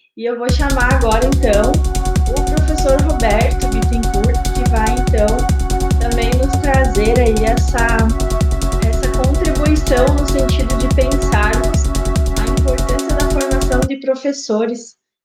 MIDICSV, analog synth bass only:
0, 0, Header, 1, 2, 480
1, 0, Start_track
1, 0, Tempo, 416667
1, 564, Time_signature, 4, 2, 24, 8
1, 16001, End_track
2, 0, Start_track
2, 0, Title_t, "Analog synth bass"
2, 0, Program_c, 0, 38
2, 685, Note_on_c, 0, 30, 83
2, 769, Note_off_c, 0, 30, 0
2, 805, Note_on_c, 0, 30, 98
2, 889, Note_off_c, 0, 30, 0
2, 925, Note_on_c, 0, 30, 92
2, 1009, Note_off_c, 0, 30, 0
2, 1165, Note_on_c, 0, 30, 86
2, 1249, Note_off_c, 0, 30, 0
2, 1285, Note_on_c, 0, 30, 95
2, 1369, Note_off_c, 0, 30, 0
2, 1405, Note_on_c, 0, 30, 92
2, 1489, Note_off_c, 0, 30, 0
2, 1645, Note_on_c, 0, 30, 89
2, 1729, Note_off_c, 0, 30, 0
2, 1765, Note_on_c, 0, 31, 98
2, 1849, Note_off_c, 0, 31, 0
2, 1885, Note_on_c, 0, 30, 88
2, 1969, Note_off_c, 0, 30, 0
2, 2125, Note_on_c, 0, 30, 89
2, 2209, Note_off_c, 0, 30, 0
2, 2245, Note_on_c, 0, 30, 99
2, 2329, Note_off_c, 0, 30, 0
2, 2365, Note_on_c, 0, 30, 92
2, 2449, Note_off_c, 0, 30, 0
2, 2605, Note_on_c, 0, 28, 82
2, 2689, Note_off_c, 0, 28, 0
2, 2725, Note_on_c, 0, 30, 97
2, 2809, Note_off_c, 0, 30, 0
2, 2845, Note_on_c, 0, 30, 89
2, 2929, Note_off_c, 0, 30, 0
2, 3085, Note_on_c, 0, 30, 86
2, 3169, Note_off_c, 0, 30, 0
2, 3205, Note_on_c, 0, 30, 98
2, 3289, Note_off_c, 0, 30, 0
2, 3325, Note_on_c, 0, 30, 92
2, 3409, Note_off_c, 0, 30, 0
2, 3565, Note_on_c, 0, 30, 86
2, 3649, Note_off_c, 0, 30, 0
2, 3685, Note_on_c, 0, 30, 99
2, 3769, Note_off_c, 0, 30, 0
2, 3805, Note_on_c, 0, 30, 92
2, 3889, Note_off_c, 0, 30, 0
2, 4045, Note_on_c, 0, 30, 90
2, 4129, Note_off_c, 0, 30, 0
2, 4165, Note_on_c, 0, 30, 99
2, 4249, Note_off_c, 0, 30, 0
2, 4285, Note_on_c, 0, 30, 91
2, 4369, Note_off_c, 0, 30, 0
2, 4525, Note_on_c, 0, 30, 85
2, 4609, Note_off_c, 0, 30, 0
2, 4645, Note_on_c, 0, 30, 100
2, 4729, Note_off_c, 0, 30, 0
2, 4765, Note_on_c, 0, 30, 93
2, 4849, Note_off_c, 0, 30, 0
2, 5005, Note_on_c, 0, 30, 85
2, 5089, Note_off_c, 0, 30, 0
2, 5125, Note_on_c, 0, 30, 100
2, 5209, Note_off_c, 0, 30, 0
2, 5245, Note_on_c, 0, 30, 93
2, 5329, Note_off_c, 0, 30, 0
2, 5485, Note_on_c, 0, 30, 86
2, 5569, Note_off_c, 0, 30, 0
2, 5605, Note_on_c, 0, 31, 99
2, 5689, Note_off_c, 0, 31, 0
2, 5725, Note_on_c, 0, 30, 92
2, 5809, Note_off_c, 0, 30, 0
2, 5965, Note_on_c, 0, 30, 86
2, 6049, Note_off_c, 0, 30, 0
2, 6085, Note_on_c, 0, 30, 97
2, 6169, Note_off_c, 0, 30, 0
2, 6205, Note_on_c, 0, 30, 91
2, 6289, Note_off_c, 0, 30, 0
2, 6445, Note_on_c, 0, 28, 85
2, 6529, Note_off_c, 0, 28, 0
2, 6565, Note_on_c, 0, 30, 100
2, 6649, Note_off_c, 0, 30, 0
2, 6685, Note_on_c, 0, 30, 88
2, 6769, Note_off_c, 0, 30, 0
2, 6925, Note_on_c, 0, 30, 85
2, 7009, Note_off_c, 0, 30, 0
2, 7045, Note_on_c, 0, 30, 95
2, 7129, Note_off_c, 0, 30, 0
2, 7165, Note_on_c, 0, 30, 92
2, 7249, Note_off_c, 0, 30, 0
2, 7405, Note_on_c, 0, 30, 87
2, 7489, Note_off_c, 0, 30, 0
2, 7525, Note_on_c, 0, 42, 98
2, 7609, Note_off_c, 0, 42, 0
2, 7645, Note_on_c, 0, 30, 86
2, 7729, Note_off_c, 0, 30, 0
2, 7885, Note_on_c, 0, 30, 87
2, 7969, Note_off_c, 0, 30, 0
2, 8005, Note_on_c, 0, 30, 100
2, 8089, Note_off_c, 0, 30, 0
2, 8125, Note_on_c, 0, 30, 93
2, 8209, Note_off_c, 0, 30, 0
2, 8365, Note_on_c, 0, 30, 88
2, 8449, Note_off_c, 0, 30, 0
2, 8485, Note_on_c, 0, 30, 96
2, 8569, Note_off_c, 0, 30, 0
2, 8605, Note_on_c, 0, 30, 90
2, 8689, Note_off_c, 0, 30, 0
2, 8845, Note_on_c, 0, 30, 85
2, 8929, Note_off_c, 0, 30, 0
2, 8965, Note_on_c, 0, 30, 99
2, 9049, Note_off_c, 0, 30, 0
2, 9085, Note_on_c, 0, 30, 94
2, 9169, Note_off_c, 0, 30, 0
2, 9325, Note_on_c, 0, 30, 88
2, 9409, Note_off_c, 0, 30, 0
2, 9445, Note_on_c, 0, 31, 98
2, 9529, Note_off_c, 0, 31, 0
2, 9565, Note_on_c, 0, 30, 88
2, 9649, Note_off_c, 0, 30, 0
2, 9805, Note_on_c, 0, 30, 89
2, 9889, Note_off_c, 0, 30, 0
2, 9925, Note_on_c, 0, 30, 99
2, 10009, Note_off_c, 0, 30, 0
2, 10045, Note_on_c, 0, 30, 94
2, 10129, Note_off_c, 0, 30, 0
2, 10285, Note_on_c, 0, 28, 87
2, 10369, Note_off_c, 0, 28, 0
2, 10405, Note_on_c, 0, 30, 98
2, 10489, Note_off_c, 0, 30, 0
2, 10525, Note_on_c, 0, 30, 89
2, 10609, Note_off_c, 0, 30, 0
2, 10765, Note_on_c, 0, 30, 86
2, 10849, Note_off_c, 0, 30, 0
2, 10885, Note_on_c, 0, 30, 99
2, 10969, Note_off_c, 0, 30, 0
2, 11005, Note_on_c, 0, 30, 94
2, 11089, Note_off_c, 0, 30, 0
2, 11245, Note_on_c, 0, 30, 86
2, 11329, Note_off_c, 0, 30, 0
2, 11365, Note_on_c, 0, 30, 100
2, 11449, Note_off_c, 0, 30, 0
2, 11485, Note_on_c, 0, 30, 91
2, 11569, Note_off_c, 0, 30, 0
2, 11725, Note_on_c, 0, 30, 90
2, 11809, Note_off_c, 0, 30, 0
2, 11845, Note_on_c, 0, 30, 98
2, 11929, Note_off_c, 0, 30, 0
2, 11965, Note_on_c, 0, 30, 93
2, 12049, Note_off_c, 0, 30, 0
2, 12205, Note_on_c, 0, 30, 85
2, 12289, Note_off_c, 0, 30, 0
2, 12325, Note_on_c, 0, 30, 102
2, 12409, Note_off_c, 0, 30, 0
2, 12445, Note_on_c, 0, 30, 92
2, 12529, Note_off_c, 0, 30, 0
2, 12685, Note_on_c, 0, 30, 85
2, 12769, Note_off_c, 0, 30, 0
2, 12804, Note_on_c, 0, 30, 98
2, 12889, Note_off_c, 0, 30, 0
2, 12925, Note_on_c, 0, 30, 91
2, 13009, Note_off_c, 0, 30, 0
2, 13165, Note_on_c, 0, 30, 87
2, 13249, Note_off_c, 0, 30, 0
2, 13285, Note_on_c, 0, 31, 103
2, 13369, Note_off_c, 0, 31, 0
2, 13405, Note_on_c, 0, 30, 88
2, 13489, Note_off_c, 0, 30, 0
2, 13645, Note_on_c, 0, 30, 89
2, 13729, Note_off_c, 0, 30, 0
2, 13765, Note_on_c, 0, 30, 101
2, 13849, Note_off_c, 0, 30, 0
2, 13884, Note_on_c, 0, 30, 88
2, 13969, Note_off_c, 0, 30, 0
2, 14124, Note_on_c, 0, 28, 83
2, 14209, Note_off_c, 0, 28, 0
2, 14244, Note_on_c, 0, 30, 100
2, 14329, Note_off_c, 0, 30, 0
2, 14364, Note_on_c, 0, 30, 90
2, 14449, Note_off_c, 0, 30, 0
2, 14604, Note_on_c, 0, 30, 89
2, 14689, Note_off_c, 0, 30, 0
2, 14724, Note_on_c, 0, 30, 97
2, 14809, Note_off_c, 0, 30, 0
2, 14844, Note_on_c, 0, 30, 94
2, 14929, Note_off_c, 0, 30, 0
2, 15085, Note_on_c, 0, 30, 89
2, 15169, Note_off_c, 0, 30, 0
2, 15205, Note_on_c, 0, 28, 100
2, 15289, Note_off_c, 0, 28, 0
2, 15325, Note_on_c, 0, 30, 90
2, 15409, Note_off_c, 0, 30, 0
2, 15565, Note_on_c, 0, 30, 90
2, 15649, Note_off_c, 0, 30, 0
2, 15685, Note_on_c, 0, 30, 98
2, 15769, Note_off_c, 0, 30, 0
2, 15805, Note_on_c, 0, 30, 93
2, 15889, Note_off_c, 0, 30, 0
2, 16001, End_track
0, 0, End_of_file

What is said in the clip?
E eu vou chamar agora, então, o professor Roberto Bittencourt, que vai, então, também nos trazer aí essa, essa contribuição no sentido de pensarmos a importância da formação de professores